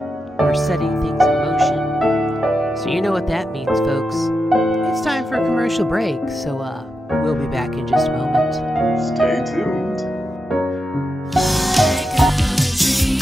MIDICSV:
0, 0, Header, 1, 2, 480
1, 0, Start_track
1, 0, Tempo, 821918
1, 230, Time_signature, 4, 2, 24, 8
1, 1668, Tempo, 839161
1, 3108, Tempo, 853485
1, 7001, End_track
2, 0, Start_track
2, 0, Title_t, "Upright piano"
2, 0, Program_c, 0, 0
2, 0, Control_c, 0, 64, 127
2, 0, Note_on_c, 0, 42, 49
2, 0, Note_on_c, 0, 49, 41
2, 0, Note_on_c, 0, 61, 43
2, 0, Note_on_c, 0, 73, 53
2, 0, Note_on_c, 0, 75, 52
2, 0, Note_on_c, 0, 78, 62
2, 0, Note_on_c, 0, 80, 58
2, 201, Note_off_c, 0, 42, 0
2, 208, Note_off_c, 0, 49, 0
2, 215, Note_off_c, 0, 61, 0
2, 229, Note_on_c, 0, 69, 53
2, 229, Note_on_c, 0, 74, 76
2, 232, Note_on_c, 0, 38, 50
2, 237, Note_off_c, 0, 73, 0
2, 237, Control_c, 0, 64, 0
2, 238, Note_off_c, 0, 80, 0
2, 241, Note_off_c, 0, 75, 0
2, 242, Note_off_c, 0, 78, 0
2, 325, Control_c, 0, 64, 127
2, 468, Note_on_c, 0, 45, 40
2, 684, Note_off_c, 0, 69, 0
2, 699, Note_off_c, 0, 74, 0
2, 701, Note_on_c, 0, 78, 81
2, 707, Note_on_c, 0, 74, 65
2, 708, Note_on_c, 0, 50, 42
2, 926, Note_off_c, 0, 78, 0
2, 930, Note_off_c, 0, 74, 0
2, 937, Note_on_c, 0, 78, 69
2, 947, Note_on_c, 0, 74, 53
2, 1168, Note_off_c, 0, 74, 0
2, 1175, Note_off_c, 0, 45, 0
2, 1175, Note_on_c, 0, 76, 73
2, 1183, Note_on_c, 0, 45, 44
2, 1184, Note_on_c, 0, 69, 54
2, 1188, Note_off_c, 0, 78, 0
2, 1407, Note_off_c, 0, 69, 0
2, 1419, Note_on_c, 0, 74, 61
2, 1427, Note_off_c, 0, 76, 0
2, 1429, Note_on_c, 0, 71, 42
2, 1645, Note_off_c, 0, 50, 0
2, 1667, Note_on_c, 0, 54, 41
2, 1882, Note_off_c, 0, 74, 0
2, 1887, Note_off_c, 0, 71, 0
2, 2125, Note_off_c, 0, 45, 0
2, 2127, Note_off_c, 0, 38, 0
2, 2134, Note_off_c, 0, 54, 0
2, 2135, Note_on_c, 0, 72, 64
2, 2147, Note_on_c, 0, 69, 48
2, 2149, Note_on_c, 0, 45, 49
2, 2156, Control_c, 0, 64, 0
2, 2244, Control_c, 0, 64, 127
2, 2390, Note_on_c, 0, 52, 39
2, 2605, Note_off_c, 0, 69, 0
2, 2617, Note_on_c, 0, 78, 70
2, 2627, Note_off_c, 0, 72, 0
2, 2628, Note_on_c, 0, 57, 40
2, 2636, Note_on_c, 0, 72, 59
2, 3087, Note_on_c, 0, 76, 60
2, 3089, Note_off_c, 0, 72, 0
2, 3102, Note_off_c, 0, 52, 0
2, 3107, Note_on_c, 0, 72, 48
2, 3111, Note_on_c, 0, 52, 41
2, 3117, Note_off_c, 0, 78, 0
2, 3566, Note_off_c, 0, 57, 0
2, 3586, Note_on_c, 0, 60, 38
2, 3802, Note_off_c, 0, 76, 0
2, 3811, Note_off_c, 0, 72, 0
2, 4056, Note_off_c, 0, 45, 0
2, 4057, Note_off_c, 0, 52, 0
2, 4062, Note_off_c, 0, 60, 0
2, 4076, Note_on_c, 0, 73, 61
2, 4080, Note_on_c, 0, 39, 50
2, 4085, Control_c, 0, 64, 0
2, 4089, Note_on_c, 0, 70, 48
2, 4197, Control_c, 0, 64, 127
2, 4321, Note_on_c, 0, 46, 37
2, 4541, Note_off_c, 0, 70, 0
2, 4544, Note_on_c, 0, 78, 70
2, 4560, Note_on_c, 0, 51, 42
2, 4561, Note_on_c, 0, 75, 52
2, 4572, Note_off_c, 0, 73, 0
2, 4770, Note_off_c, 0, 78, 0
2, 4778, Note_on_c, 0, 78, 66
2, 4781, Note_off_c, 0, 75, 0
2, 4794, Note_on_c, 0, 75, 56
2, 5011, Note_on_c, 0, 77, 70
2, 5018, Note_off_c, 0, 75, 0
2, 5028, Note_off_c, 0, 46, 0
2, 5030, Note_on_c, 0, 73, 54
2, 5035, Note_off_c, 0, 78, 0
2, 5037, Note_on_c, 0, 46, 42
2, 5247, Note_off_c, 0, 77, 0
2, 5257, Note_off_c, 0, 73, 0
2, 5258, Note_on_c, 0, 75, 73
2, 5276, Note_on_c, 0, 71, 43
2, 5497, Note_off_c, 0, 51, 0
2, 5517, Note_on_c, 0, 54, 40
2, 5727, Note_off_c, 0, 75, 0
2, 5736, Note_off_c, 0, 71, 0
2, 5976, Note_off_c, 0, 46, 0
2, 5977, Note_off_c, 0, 39, 0
2, 5983, Note_off_c, 0, 54, 0
2, 5993, Note_on_c, 0, 70, 46
2, 5995, Note_on_c, 0, 73, 66
2, 5997, Note_on_c, 0, 42, 48
2, 6006, Control_c, 0, 64, 0
2, 6094, Control_c, 0, 64, 127
2, 6237, Note_on_c, 0, 49, 37
2, 6452, Note_off_c, 0, 70, 0
2, 6472, Note_off_c, 0, 73, 0
2, 6473, Note_on_c, 0, 54, 42
2, 6474, Note_on_c, 0, 78, 64
2, 6480, Note_on_c, 0, 73, 50
2, 6701, Note_off_c, 0, 73, 0
2, 6704, Note_off_c, 0, 78, 0
2, 6712, Note_on_c, 0, 78, 66
2, 6722, Note_on_c, 0, 75, 54
2, 6934, Note_off_c, 0, 49, 0
2, 6938, Note_off_c, 0, 75, 0
2, 6943, Note_on_c, 0, 49, 44
2, 6943, Note_on_c, 0, 82, 83
2, 6948, Note_off_c, 0, 78, 0
2, 6956, Note_on_c, 0, 78, 63
2, 7001, Note_off_c, 0, 42, 0
2, 7001, Note_off_c, 0, 49, 0
2, 7001, Note_off_c, 0, 54, 0
2, 7001, Note_off_c, 0, 78, 0
2, 7001, Note_off_c, 0, 82, 0
2, 7001, End_track
0, 0, End_of_file